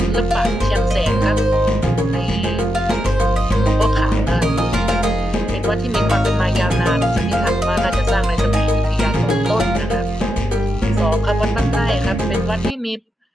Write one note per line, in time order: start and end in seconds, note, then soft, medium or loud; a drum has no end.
0.00 0.55 F1 medium
0.00 0.11 F3 medium
0.00 0.11 F4 medium
0.00 0.12 F5 medium
0.14 0.39 F3 medium
0.14 0.39 F4 medium
0.14 0.40 F5 medium
0.14 cowbell loud
0.14 high conga soft
0.14 long guiro medium
0.14 maracas medium
0.30 0.45 F4 medium
0.30 high conga soft
0.30 maracas soft
0.44 0.70 G#3 medium
0.44 0.70 G#4 medium
0.44 0.60 A#4 medium
0.44 0.70 C5 medium
0.44 cowbell medium
0.44 high conga loud
0.44 short guiro medium
0.44 maracas soft
0.60 1.03 G1 medium
0.60 0.90 C5 medium
0.60 cowbell medium
0.60 short guiro medium
0.60 maracas medium
0.75 1.01 F3 medium
0.75 1.01 F4 medium
0.75 1.01 F5 medium
0.75 cowbell loud
0.75 high conga soft
0.75 long guiro medium
0.75 maracas medium
0.90 1.06 D#5 medium
0.90 high conga soft
0.90 maracas soft
1.06 1.77 G#1 medium
1.06 1.19 A#3 medium
1.06 1.19 A#4 medium
1.06 1.36 C5 medium
1.06 1.19 C#5 medium
1.06 cowbell medium
1.06 high conga medium
1.06 short guiro medium
1.06 maracas soft
1.21 1.46 D#3 medium
1.21 1.46 D#4 medium
1.21 1.47 D#5 medium
1.21 short guiro medium
1.21 maracas medium
1.37 1.67 C5 loud
1.37 cowbell loud
1.37 long guiro medium
1.37 maracas medium
1.52 1.77 D#3 medium
1.52 1.77 D#4 medium
1.52 1.77 D#5 medium
1.52 high conga soft
1.52 maracas soft
1.67 cowbell medium
1.67 high conga medium
1.67 short guiro medium
1.67 maracas soft
1.82 2.25 A#1 medium
1.82 1.95 F3 medium
1.82 1.95 F4 medium
1.82 1.95 G#4 medium
1.82 cowbell medium
1.82 high conga soft
1.82 low conga medium
1.82 short guiro medium
1.82 maracas medium
1.97 2.11 C#3 medium
1.97 2.11 C#4 medium
1.97 2.11 C#5 medium
1.97 cowbell loud
1.97 high conga soft
1.97 long guiro medium
1.97 maracas medium
2.13 2.38 F3 medium
2.13 2.38 F4 medium
2.13 2.39 G#4 medium
2.13 cowbell medium
2.13 high conga soft
2.13 maracas soft
2.28 2.99 F1 medium
2.28 cowbell medium
2.28 high conga medium
2.28 short guiro medium
2.28 maracas soft
2.43 2.56 G#3 medium
2.43 2.56 G#4 medium
2.43 2.56 C5 medium
2.43 cowbell medium
2.43 high conga medium
2.43 short guiro medium
2.43 maracas medium
2.58 2.84 F3 medium
2.58 2.84 F4 medium
2.58 2.84 F5 medium
2.58 cowbell loud
2.58 high conga soft
2.58 long guiro medium
2.58 maracas medium
2.74 2.89 F4 medium
2.74 high conga soft
2.74 maracas soft
2.89 3.14 G#3 medium
2.89 3.15 G#4 medium
2.89 3.05 A#4 medium
2.89 3.15 C5 medium
2.89 cowbell medium
2.89 high conga loud
2.89 short guiro medium
2.89 maracas soft
3.04 3.48 G1 loud
3.04 3.35 C5 medium
3.04 cowbell medium
3.04 short guiro medium
3.04 maracas medium
3.20 3.45 F3 medium
3.20 3.45 F4 medium
3.20 3.45 F5 medium
3.20 cowbell loud
3.20 high conga soft
3.20 long guiro medium
3.20 maracas medium
3.35 3.51 D#5 medium
3.35 high conga soft
3.35 maracas soft
3.50 4.21 G#1 medium
3.50 3.63 A#3 medium
3.50 3.63 A#4 medium
3.50 3.81 C5 medium
3.50 3.63 C#5 medium
3.50 cowbell medium
3.50 high conga medium
3.50 short guiro medium
3.50 maracas soft
3.66 3.91 D#3 medium
3.66 3.91 D#4 medium
3.66 3.91 D#5 medium
3.66 short guiro medium
3.66 maracas medium
3.81 4.11 C5 medium
3.81 cowbell loud
3.81 high conga soft
3.81 long guiro medium
3.81 maracas medium
3.96 4.21 D#3 medium
3.96 4.21 D#4 medium
3.96 4.22 D#5 medium
3.96 high conga soft
3.96 maracas soft
4.12 cowbell medium
4.12 high conga loud
4.12 short guiro medium
4.12 maracas soft
4.26 4.69 A#1 medium
4.26 4.39 F3 medium
4.26 4.39 F4 medium
4.26 4.40 G#4 medium
4.26 cowbell medium
4.26 high conga soft
4.26 low conga medium
4.26 short guiro medium
4.26 maracas medium
4.42 4.55 C#3 medium
4.42 4.55 C#4 medium
4.42 4.56 A#4 medium
4.42 4.55 C#5 medium
4.42 4.57 D#5 medium
4.42 cowbell loud
4.42 high conga soft
4.42 low conga medium
4.42 long guiro medium
4.42 maracas medium
4.57 4.82 F3 medium
4.57 4.82 F4 medium
4.57 4.83 G#4 medium
4.57 4.72 A#4 medium
4.57 4.73 D#5 medium
4.57 cowbell medium
4.57 high bongo medium
4.57 high conga soft
4.57 maracas soft
4.73 5.43 F1 medium
4.73 4.87 F4 medium
4.73 4.88 A#4 medium
4.73 cowbell medium
4.73 low bongo medium
4.73 high conga medium
4.73 short guiro medium
4.73 maracas soft
4.88 5.00 G#3 medium
4.88 5.02 F4 medium
4.88 5.00 G#4 medium
4.88 5.03 A#4 medium
4.88 5.01 C5 medium
4.88 cowbell medium
4.88 low bongo medium
4.88 high conga medium
4.88 short guiro medium
4.88 maracas medium
5.03 5.28 F3 medium
5.03 5.60 D#4 medium
5.03 5.29 F4 medium
5.03 5.63 G#4 loud
5.03 5.29 F5 medium
5.03 cowbell loud
5.03 high conga soft
5.03 long guiro medium
5.03 maracas medium
5.18 high conga soft
5.18 maracas soft
5.33 5.59 G#3 medium
5.33 5.59 G#4 medium
5.33 5.59 C5 medium
5.33 cowbell medium
5.33 high conga loud
5.33 short guiro medium
5.33 maracas soft
5.48 5.91 G1 medium
5.48 cowbell medium
5.48 short guiro medium
5.48 maracas medium
5.63 5.89 F3 medium
5.63 5.89 F4 medium
5.63 5.90 F5 medium
5.63 cowbell loud
5.63 high conga soft
5.63 long guiro medium
5.63 maracas medium
5.79 high conga soft
5.79 maracas soft
5.94 6.65 G#1 medium
5.94 6.07 A#3 medium
5.94 6.08 A#4 medium
5.94 6.07 A#4 medium
5.94 6.07 C#5 medium
5.94 6.09 D#5 loud
5.94 cowbell medium
5.94 high conga medium
5.94 short guiro medium
5.94 maracas soft
6.09 6.35 D#3 medium
6.09 6.35 D#4 medium
6.09 6.24 C#5 medium
6.09 6.35 D#5 medium
6.09 6.25 F5 loud
6.09 short guiro medium
6.09 maracas medium
6.24 6.39 A#4 medium
6.24 6.40 D#5 medium
6.24 cowbell loud
6.24 high conga soft
6.24 long guiro medium
6.24 maracas medium
6.40 6.65 D#3 medium
6.40 6.65 D#4 medium
6.40 6.65 D#5 medium
6.40 high conga soft
6.40 maracas soft
6.55 6.70 A#5 loud
6.55 cowbell medium
6.55 high conga loud
6.55 short guiro medium
6.70 7.13 A#1 loud
6.70 6.83 F3 medium
6.70 6.83 F4 medium
6.70 6.83 G#4 medium
6.70 6.86 G#5 loud
6.70 cowbell medium
6.70 high conga soft
6.70 low conga medium
6.70 short guiro medium
6.70 maracas medium
6.85 6.98 C#3 medium
6.85 6.98 C#4 medium
6.85 6.98 C#5 medium
6.85 7.01 D#5 medium
6.85 cowbell loud
6.85 high conga soft
6.85 long guiro medium
6.85 maracas medium
7.01 7.26 F3 medium
7.01 7.26 F4 medium
7.01 7.26 G#4 medium
7.01 7.16 F5 loud
7.01 cowbell medium
7.01 high conga soft
7.01 maracas soft
7.16 7.87 F1 medium
7.16 7.32 G#5 medium
7.16 cowbell medium
7.16 high conga medium
7.16 short guiro medium
7.16 maracas soft
7.31 7.44 G#3 medium
7.31 7.44 G#4 medium
7.31 7.44 C5 medium
7.31 7.47 F5 medium
7.31 cowbell medium
7.31 high conga medium
7.31 short guiro medium
7.31 maracas medium
7.46 7.72 F3 medium
7.46 7.72 F4 medium
7.46 7.61 C5 medium
7.46 7.72 F5 medium
7.46 cowbell loud
7.46 high conga soft
7.46 long guiro medium
7.46 maracas medium
7.62 7.77 D#5 loud
7.62 high conga soft
7.62 maracas soft
7.77 8.02 G#3 medium
7.77 8.02 G#4 medium
7.77 8.02 C5 medium
7.77 7.92 F5 loud
7.77 cowbell medium
7.77 high conga loud
7.77 short guiro medium
7.77 maracas soft
7.92 8.35 G1 medium
7.92 8.08 D#5 loud
7.92 cowbell medium
7.92 short guiro medium
7.92 maracas medium
8.07 8.32 F3 medium
8.07 8.33 F4 medium
8.07 8.23 A#4 medium
8.07 8.33 F5 medium
8.07 cowbell loud
8.07 high conga soft
8.07 long guiro medium
8.07 maracas medium
8.23 8.38 C5 medium
8.23 high conga soft
8.23 maracas soft
8.38 9.09 G#1 medium
8.38 8.51 A#3 medium
8.38 8.51 A#4 medium
8.38 8.51 C#5 medium
8.38 8.52 D#5 loud
8.38 cowbell medium
8.38 high conga medium
8.38 short guiro medium
8.38 maracas soft
8.53 8.78 D#3 medium
8.53 8.78 D#4 medium
8.53 8.82 D#5 medium
8.53 8.79 D#5 medium
8.53 8.83 G#5 medium
8.53 short guiro medium
8.53 maracas medium
8.68 cowbell loud
8.68 high conga soft
8.68 long guiro medium
8.68 maracas medium
8.84 9.09 D#3 medium
8.84 9.09 D#4 medium
8.84 9.09 D#5 medium
8.84 high conga soft
8.84 maracas soft
8.99 9.29 A#4 loud
8.99 cowbell medium
8.99 high conga loud
8.99 short guiro medium
8.99 maracas soft
9.14 9.57 A#1 loud
9.14 9.27 F3 medium
9.14 9.27 F4 medium
9.14 9.27 G#4 medium
9.14 cowbell medium
9.14 high conga soft
9.14 low conga medium
9.14 short guiro medium
9.14 maracas medium
9.29 9.42 C#3 medium
9.29 9.42 C#4 medium
9.29 9.45 G#4 medium
9.29 9.42 C#5 medium
9.29 cowbell loud
9.29 high bongo loud
9.29 high conga soft
9.29 long guiro medium
9.29 maracas medium
9.44 9.70 F3 medium
9.44 9.70 F4 medium
9.44 9.70 G#4 medium
9.44 9.59 A#4 medium
9.44 cowbell medium
9.44 high conga soft
9.44 maracas soft
9.60 10.31 F1 medium
9.60 9.74 F4 medium
9.60 9.75 A#4 medium
9.60 cowbell medium
9.60 low bongo loud
9.60 high conga medium
9.60 short guiro medium
9.60 maracas soft
9.75 9.88 G#3 medium
9.75 9.88 G#4 medium
9.75 9.88 C5 medium
9.75 cowbell medium
9.75 low bongo medium
9.75 high conga medium
9.75 short guiro medium
9.75 maracas medium
9.90 10.15 F3 medium
9.90 10.15 F4 medium
9.90 10.15 F5 medium
9.90 cowbell loud
9.90 high conga soft
9.90 long guiro medium
9.90 maracas medium
10.06 high conga soft
10.06 maracas soft
10.20 10.46 G#3 medium
10.20 10.46 G#4 medium
10.20 10.46 C5 medium
10.20 cowbell medium
10.20 high conga loud
10.20 short guiro medium
10.20 maracas soft
10.36 10.79 G1 medium
10.36 cowbell medium
10.36 short guiro medium
10.36 maracas medium
10.51 10.76 G3 medium
10.51 10.76 G4 medium
10.51 10.76 G5 medium
10.51 cowbell loud
10.51 high conga soft
10.51 long guiro medium
10.51 maracas medium
10.67 high conga soft
10.67 maracas soft
10.82 11.52 G#1 medium
10.82 10.94 A#3 medium
10.82 10.94 A#4 medium
10.82 10.95 C#5 medium
10.82 cowbell medium
10.82 high conga medium
10.82 short guiro medium
10.82 maracas soft
10.97 11.22 G#3 medium
10.97 11.22 G#4 medium
10.97 11.22 G#5 medium
10.97 short guiro medium
10.97 maracas medium
11.12 cowbell loud
11.12 high conga soft
11.12 long guiro medium
11.12 maracas medium
11.27 11.52 G#3 medium
11.27 11.53 G#4 loud
11.27 11.53 G#5 loud
11.27 high conga soft
11.27 maracas soft
11.43 cowbell medium
11.43 high conga loud
11.43 short guiro medium
11.43 maracas soft
11.58 12.01 A#1 loud
11.58 11.71 C#4 medium
11.58 11.71 C#5 medium
11.58 11.71 F5 medium
11.58 cowbell medium
11.58 high conga soft
11.58 low conga medium
11.58 short guiro medium
11.58 maracas medium
11.73 11.86 G#3 medium
11.73 11.86 G#4 medium
11.73 11.86 G#5 medium
11.73 cowbell loud
11.73 high conga soft
11.73 long guiro medium
11.73 maracas medium
11.88 12.13 C#4 medium
11.88 12.14 C#5 medium
11.88 12.14 F5 medium
11.88 cowbell medium
11.88 high conga soft
11.88 maracas soft
12.04 12.71 F1 medium
12.04 cowbell medium
12.04 high conga medium
12.04 short guiro medium
12.04 maracas soft
12.19 12.31 G#3 medium
12.19 12.31 G#4 medium
12.19 12.32 C5 medium
12.19 cowbell medium
12.19 high conga medium
12.19 short guiro medium
12.19 maracas medium
12.34 12.59 F3 medium
12.34 12.59 F4 medium
12.34 12.59 F5 medium
12.34 cowbell loud
12.34 high conga soft
12.34 long guiro medium
12.34 maracas medium
12.49 high conga soft
12.49 maracas soft
12.65 12.71 G#3 medium
12.65 12.71 G#4 medium
12.65 12.71 C5 medium
12.65 cowbell medium
12.65 high conga loud
12.65 short guiro medium
12.65 maracas soft